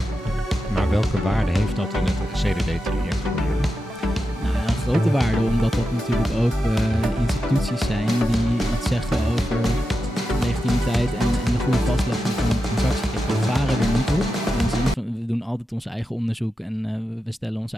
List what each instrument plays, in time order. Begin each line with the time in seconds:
Already playing: synth pluck F#3 C#4 D4 A4, supersaw synth F#4 C#5 C#6
0.00 sub bass A1, synth arpeggio sound D3
0.12 synth arpeggio sound D4
0.25 sub bass D1, synth arpeggio sound D3
0.38 synth arpeggio sound F#4
0.51 synth arpeggio sound D3, kick, snare
0.64 sub bass D1, synth arpeggio sound C#5
0.77 sub bass D2, synth arpeggio sound D3, synth pluck F#3 C#4 D4 A4
0.91 synth arpeggio sound F#3
1.03 sub bass D1, synth arpeggio sound D3, kick, snare
1.16 synth pluck F#3 C#4 D4 A4, synth arpeggio sound C#4
1.30 sub bass F#1, synth arpeggio sound D3
1.43 synth arpeggio sound D4
1.55 sub bass G1, synth pluck G3 D4 F#4 B4, supersaw synth G3 F#5 B5, synth arpeggio sound G3, kick, snare
1.69 synth arpeggio sound B3
1.82 synth arpeggio sound G3
1.94 sub bass G1, synth pluck G3 D4 F#4 B4
2.08 sub bass A1, synth arpeggio sound G3, kick, snare
2.21 synth arpeggio sound G4
2.34 sub bass G1, synth arpeggio sound G3
2.47 synth arpeggio sound B4
2.60 sub bass F#1, synth arpeggio sound G3, kick, snare
2.72 synth arpeggio sound F#5
2.86 sub bass G1, synth arpeggio sound G3, synth pluck G3 D4 F#4 B4
2.99 synth arpeggio sound B3
3.12 sub bass G1, synth arpeggio sound G3, kick, snare
3.25 synth pluck G3 D4 F#4 B4, synth arpeggio sound F#4
3.38 sub bass A1, synth pluck G3 D4 E4 A4, synth arpeggio sound A3, supersaw synth A4 G5 D6
3.51 synth arpeggio sound A4
3.64 synth arpeggio sound A3, kick, snare
3.77 synth arpeggio sound D4
3.90 synth arpeggio sound A3
4.03 sub bass A1, synth pluck G3 D4 E4 A4
4.16 sub bass A1, synth arpeggio sound A3, kick, snare
4.29 synth arpeggio sound A4
4.42 sub bass B1, synth arpeggio sound A3
4.55 synth arpeggio sound D5
4.68 synth arpeggio sound A3, kick, snare
4.81 sub bass A1, synth arpeggio sound G5
4.94 sub bass A2, synth pluck G3 D4 E4 A4, synth arpeggio sound A3
5.08 synth arpeggio sound D4
5.20 sub bass A1, synth arpeggio sound A3, kick, snare
5.33 synth pluck G3 D4 E4 G4, synth arpeggio sound G4
5.46 sub bass D1, synth arpeggio sound A3
5.60 synth arpeggio sound A4
5.73 sub bass E1, synth pluck G3 D4 E4 B4, synth arpeggio sound D4, supersaw synth G4 E5, kick, snare, closed hi-hat
5.86 synth arpeggio sound E4
5.99 synth arpeggio sound D4, closed hi-hat
6.12 sub bass E1, synth pluck G3 D4 E4 D5
6.25 sub bass E1, synth arpeggio sound D4, kick, snare, closed hi-hat
6.38 synth arpeggio sound D5
6.51 sub bass G1, synth arpeggio sound D4, closed hi-hat
6.64 synth arpeggio sound E5
6.77 synth arpeggio sound D4, kick, snare, closed hi-hat
6.90 sub bass E2, synth arpeggio sound G5
7.03 sub bass E1, synth pluck G3 D4 E4 D5, synth arpeggio sound D4, closed hi-hat
7.16 sub bass F#1, synth arpeggio sound E4
7.29 sub bass F#1, synth arpeggio sound D4, kick, snare, closed hi-hat
7.42 synth pluck G3 D4 E4 B4, synth arpeggio sound G4
7.55 sub bass E1, synth arpeggio sound D4, closed hi-hat
7.68 synth arpeggio sound D5
7.81 sub bass D1, synth pluck A3 D4 F#4 C#5, synth arpeggio sound C#4, supersaw synth D4 F#4, kick, snare, closed hi-hat, riser
7.94 synth arpeggio sound D4
8.08 synth arpeggio sound C#4, snare, open hi-hat
8.21 sub bass D1, synth pluck A3 D4 F#4 C#5
8.33 sub bass A1, synth arpeggio sound C#4, kick, snare, clap, closed hi-hat
8.47 synth arpeggio sound C#5
8.60 sub bass D1, synth arpeggio sound C#4, snare, open hi-hat
8.73 synth arpeggio sound D5
8.86 synth arpeggio sound C#4, kick, snare, closed hi-hat
8.99 sub bass D1, synth arpeggio sound F#5
9.12 sub bass D2, synth pluck A3 D4 F#4 C#5, synth arpeggio sound C#4, snare, open hi-hat
9.25 synth arpeggio sound D4
9.38 sub bass D1, synth arpeggio sound C#4, kick, snare, clap, closed hi-hat
9.51 synth pluck A3 D4 F#4 C#5, synth arpeggio sound F#4
9.64 sub bass F#1, synth arpeggio sound C#4, snare, open hi-hat
9.77 synth arpeggio sound C#5
9.90 sub bass G1, synth arpeggio sound G3, synth pluck G3 D4 F#4 B4, supersaw synth G3 B5, kick, snare, closed hi-hat, shaker
10.03 synth arpeggio sound B3, shaker
10.16 synth arpeggio sound G3, snare, open hi-hat, shaker
10.29 sub bass G1, synth pluck G3 D4 F#4 A4, shaker
10.42 sub bass A1, synth arpeggio sound G3, kick, snare, clap, closed hi-hat, shaker
10.56 synth arpeggio sound G4, shaker
10.68 sub bass G1, synth arpeggio sound G3, snare, open hi-hat, shaker
10.82 synth arpeggio sound B4, shaker
10.94 sub bass F#1, synth arpeggio sound G3, kick, snare, closed hi-hat, shaker
11.08 synth arpeggio sound F#5, shaker
11.21 sub bass G1, synth pluck G3 D4 F#4 B4, synth arpeggio sound G3, snare, open hi-hat, shaker
11.33 synth arpeggio sound B3, shaker
11.47 sub bass G1, synth arpeggio sound G3, kick, snare, clap, closed hi-hat, shaker
11.60 synth pluck G3 D4 F#4 B4, synth arpeggio sound F#4, shaker
11.73 sub bass A1, synth pluck G3 D4 E4 A4, synth arpeggio sound G3, supersaw synth A4 G5 D6, snare, open hi-hat, shaker
11.86 synth arpeggio sound G4, shaker
11.99 synth arpeggio sound G3, kick, snare, closed hi-hat, shaker
12.12 synth arpeggio sound A3, snare, shaker
12.25 synth arpeggio sound G3, snare, open hi-hat, shaker
12.38 sub bass A1, synth pluck G3 D4 E4 A4, snare, shaker
12.51 sub bass A1, synth arpeggio sound G3, kick, snare, clap, closed hi-hat, shaker
12.64 synth arpeggio sound G4, snare, shaker
12.77 sub bass B1, synth arpeggio sound G3, snare, open hi-hat, shaker
12.90 synth arpeggio sound A4, snare, shaker
13.03 synth arpeggio sound G3, kick, snare, closed hi-hat, shaker
13.16 sub bass A1, synth arpeggio sound D5, snare, shaker
13.29 sub bass A2, synth arpeggio sound G3, synth pluck G3 D4 E4 A4, snare, open hi-hat, shaker
13.42 synth arpeggio sound A3, snare, shaker
13.55 sub bass A1, synth arpeggio sound G3, kick, snare, clap, closed hi-hat, shaker
13.68 synth pluck G3 D4 E4 A4, synth arpeggio sound D4, snare, shaker
13.82 sub bass D1, synth arpeggio sound G3, snare, open hi-hat, shaker
13.95 synth arpeggio sound G4, snare, shaker
14.08 sub bass E1, synth arpeggio sound E3, synth pluck G3 D4 E4 B4, supersaw synth G4 E5, kick, snare, closed hi-hat, shaker
14.21 synth arpeggio sound G3, snare, shaker
14.34 synth arpeggio sound E3, snare, open hi-hat, shaker
14.47 sub bass E1, synth pluck G3 D4 E4 B4, snare, shaker
14.60 sub bass E1, synth arpeggio sound E3, kick, snare, clap, closed hi-hat, shaker
14.73 synth arpeggio sound E4, snare, shaker
14.86 sub bass G1, synth arpeggio sound E3, snare, open hi-hat, shaker